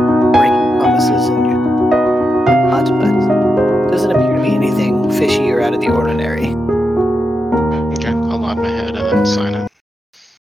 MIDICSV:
0, 0, Header, 1, 2, 480
1, 0, Start_track
1, 0, Key_signature, -6, "minor"
1, 0, Tempo, 534759
1, 762, Time_signature, 3, 2, 24, 8
1, 2694, Tempo, 548948
1, 3174, Tempo, 583090
1, 5094, Tempo, 540541
1, 8462, End_track
2, 0, Start_track
2, 0, Title_t, "Upright piano"
2, 0, Program_c, 0, 0
2, 0, Control_c, 0, 64, 127
2, 0, Note_on_c, 0, 47, 71
2, 0, Note_on_c, 0, 59, 53
2, 0, Note_on_c, 0, 63, 49
2, 0, Note_on_c, 0, 66, 52
2, 0, Note_on_c, 0, 75, 93
2, 76, Note_off_c, 0, 63, 0
2, 76, Note_on_c, 0, 63, 52
2, 137, Note_off_c, 0, 66, 0
2, 196, Note_on_c, 0, 66, 52
2, 253, Note_off_c, 0, 63, 0
2, 292, Note_off_c, 0, 75, 0
2, 306, Note_on_c, 0, 71, 55
2, 306, Note_on_c, 0, 80, 106
2, 373, Note_off_c, 0, 66, 0
2, 440, Note_on_c, 0, 66, 54
2, 487, Note_off_c, 0, 71, 0
2, 548, Note_on_c, 0, 63, 49
2, 613, Note_off_c, 0, 66, 0
2, 657, Note_on_c, 0, 66, 53
2, 726, Note_off_c, 0, 63, 0
2, 731, Note_off_c, 0, 47, 0
2, 756, Note_on_c, 0, 78, 84
2, 768, Note_on_c, 0, 47, 63
2, 770, Note_off_c, 0, 80, 0
2, 780, Control_c, 0, 64, 0
2, 785, Note_off_c, 0, 59, 0
2, 839, Note_off_c, 0, 66, 0
2, 882, Note_on_c, 0, 63, 51
2, 934, Control_c, 0, 64, 127
2, 1013, Note_on_c, 0, 59, 51
2, 1069, Note_off_c, 0, 63, 0
2, 1120, Note_on_c, 0, 66, 52
2, 1194, Note_off_c, 0, 59, 0
2, 1230, Note_on_c, 0, 59, 52
2, 1308, Note_off_c, 0, 66, 0
2, 1367, Note_on_c, 0, 66, 48
2, 1424, Note_off_c, 0, 59, 0
2, 1487, Note_on_c, 0, 63, 49
2, 1553, Note_off_c, 0, 66, 0
2, 1617, Note_on_c, 0, 66, 52
2, 1674, Note_off_c, 0, 63, 0
2, 1713, Note_off_c, 0, 78, 0
2, 1719, Note_on_c, 0, 75, 81
2, 1728, Note_on_c, 0, 71, 53
2, 1800, Note_off_c, 0, 66, 0
2, 1844, Note_on_c, 0, 66, 51
2, 1917, Note_off_c, 0, 71, 0
2, 1980, Note_on_c, 0, 63, 47
2, 2035, Note_off_c, 0, 66, 0
2, 2102, Note_on_c, 0, 66, 48
2, 2165, Note_off_c, 0, 63, 0
2, 2171, Note_off_c, 0, 47, 0
2, 2205, Note_off_c, 0, 75, 0
2, 2213, Note_on_c, 0, 77, 92
2, 2214, Note_off_c, 0, 66, 0
2, 2217, Note_on_c, 0, 48, 60
2, 2220, Control_c, 0, 64, 0
2, 2362, Note_on_c, 0, 66, 47
2, 2382, Control_c, 0, 64, 127
2, 2471, Note_on_c, 0, 63, 44
2, 2540, Note_off_c, 0, 66, 0
2, 2593, Note_on_c, 0, 66, 45
2, 2655, Note_off_c, 0, 63, 0
2, 2710, Note_on_c, 0, 56, 46
2, 2775, Note_off_c, 0, 66, 0
2, 2826, Note_on_c, 0, 66, 44
2, 2891, Note_off_c, 0, 56, 0
2, 2935, Note_off_c, 0, 77, 0
2, 2952, Note_on_c, 0, 75, 57
2, 2958, Note_on_c, 0, 63, 43
2, 3010, Note_off_c, 0, 66, 0
2, 3076, Note_on_c, 0, 66, 43
2, 3137, Note_off_c, 0, 63, 0
2, 3183, Note_off_c, 0, 75, 0
2, 3188, Note_on_c, 0, 68, 43
2, 3193, Note_on_c, 0, 72, 66
2, 3254, Note_off_c, 0, 66, 0
2, 3304, Note_on_c, 0, 66, 44
2, 3368, Note_off_c, 0, 68, 0
2, 3426, Note_on_c, 0, 63, 38
2, 3488, Note_off_c, 0, 66, 0
2, 3544, Note_on_c, 0, 66, 39
2, 3611, Note_off_c, 0, 63, 0
2, 3625, Note_off_c, 0, 48, 0
2, 3662, Note_off_c, 0, 72, 0
2, 3662, Note_on_c, 0, 75, 69
2, 3668, Control_c, 0, 64, 0
2, 3669, Note_on_c, 0, 48, 51
2, 3734, Note_off_c, 0, 66, 0
2, 3800, Note_on_c, 0, 63, 40
2, 3837, Control_c, 0, 64, 127
2, 3928, Note_on_c, 0, 56, 35
2, 3986, Note_off_c, 0, 63, 0
2, 4050, Note_on_c, 0, 66, 37
2, 4110, Note_off_c, 0, 56, 0
2, 4174, Note_on_c, 0, 56, 38
2, 4232, Note_off_c, 0, 66, 0
2, 4278, Note_on_c, 0, 66, 38
2, 4354, Note_off_c, 0, 56, 0
2, 4396, Note_on_c, 0, 63, 40
2, 4466, Note_off_c, 0, 66, 0
2, 4505, Note_on_c, 0, 66, 38
2, 4583, Note_off_c, 0, 63, 0
2, 4600, Note_on_c, 0, 68, 57
2, 4632, Note_off_c, 0, 75, 0
2, 4697, Note_off_c, 0, 66, 0
2, 4733, Note_on_c, 0, 66, 39
2, 4808, Note_off_c, 0, 68, 0
2, 4863, Note_on_c, 0, 63, 36
2, 4928, Note_off_c, 0, 66, 0
2, 4975, Note_on_c, 0, 66, 35
2, 5048, Note_off_c, 0, 63, 0
2, 5070, Note_off_c, 0, 48, 0
2, 5076, Note_on_c, 0, 70, 66
2, 5086, Note_on_c, 0, 39, 47
2, 5091, Note_off_c, 0, 66, 0
2, 5107, Control_c, 0, 64, 0
2, 5244, Control_c, 0, 64, 127
2, 5571, Note_on_c, 0, 46, 37
2, 5806, Note_off_c, 0, 70, 0
2, 5809, Note_on_c, 0, 68, 58
2, 6055, Note_off_c, 0, 68, 0
2, 6057, Note_on_c, 0, 66, 57
2, 6506, Note_off_c, 0, 39, 0
2, 6545, Note_off_c, 0, 66, 0
2, 6548, Note_on_c, 0, 39, 49
2, 6550, Note_on_c, 0, 70, 65
2, 6560, Control_c, 0, 64, 0
2, 6701, Control_c, 0, 64, 127
2, 7037, Note_on_c, 0, 58, 38
2, 7122, Note_off_c, 0, 46, 0
2, 7468, Note_off_c, 0, 70, 0
2, 7481, Note_on_c, 0, 70, 59
2, 7850, Note_off_c, 0, 70, 0
2, 7858, Note_on_c, 0, 73, 59
2, 7945, Note_off_c, 0, 39, 0
2, 7968, Note_on_c, 0, 71, 69
2, 7974, Note_on_c, 0, 44, 51
2, 7977, Note_off_c, 0, 73, 0
2, 7983, Note_off_c, 0, 58, 0
2, 7995, Control_c, 0, 64, 0
2, 8110, Control_c, 0, 64, 127
2, 8462, Note_off_c, 0, 44, 0
2, 8462, Note_off_c, 0, 71, 0
2, 8462, End_track
0, 0, End_of_file